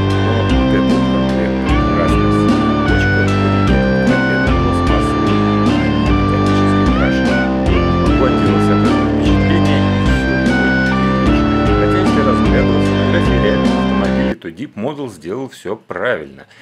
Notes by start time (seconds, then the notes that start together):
Already playing: G1 G2 D3 G3 D4 G4 C5
0.10 ride
0.48 C2 C3 G3 C4, kick, ride
0.89 snare, ride
1.29 ride
1.67 D1 D2 A2 D3 F#3 D4 F#4 D5, kick, ride
2.08 G#1 G#2 D#3 G#3, kick, ride
2.48 D1 D2 A2 D3, snare, ride
2.86 G1 G2 D3 G3 D4 G4 F#5, kick, ride
3.27 E5, ride
3.67 C2 C3 G3 C4 G5, kick, ride
4.07 C2 C3 G3 C4 F#5, snare, ride
4.47 F1 F2 C3 F3 D5, kick, ride
4.87 D1 D2 A2 D3 D5, kick, ride
5.26 G#1 G#2 D#3 G#3, ride
5.66 D1 D2 A2 D3 C5, snare, ride
6.06 G1 G2 D3 G3 G4, kick, ride
6.10 D5
6.46 ride
6.86 C2 C3 G3 C4 D4, kick, ride
6.92 G5
7.25 C2 C3 G3 C4, snare, ride
7.31 F#5
7.66 F1 F2 C3 F3, kick, ride
7.72 D5
8.06 D1 D2 A2 D3, kick, ride
8.11 E5
8.45 G#1 G#2 D#3 G#3, ride
8.85 D1 D2 A2 D3, snare, ride
8.91 D5
9.25 G1 G2 D3 G3 G4 C5, kick, ride
9.65 ride
10.05 C2 C3 G3 C4 G5, kick, ride
10.46 snare, ride
10.50 F#5
10.86 ride
10.92 D5
11.24 D1 D2 A2 D3 F#3 D4 F#4, kick, ride
11.29 E5
11.65 G#1 G#2 D#3 G#3, kick, ride
12.06 D1 D2 A2 D3 D5, snare, ride
12.44 G1 G2 D3 G3 G4 C5, kick, ride
12.85 ride
13.25 C2 C3 G3 C4 G4, kick, ride
13.65 snare, ride
14.04 ride